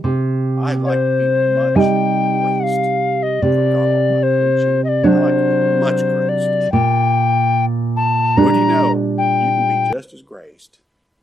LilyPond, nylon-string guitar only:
\new Staff \with { instrumentName = "Nylon-string guitar" } { \clef bass \time 4/4 \key g \minor \tempo 4 = 73 c2 <g ees'>2 | c2 <fis d'>2 | bes,2 <g d'>2 | }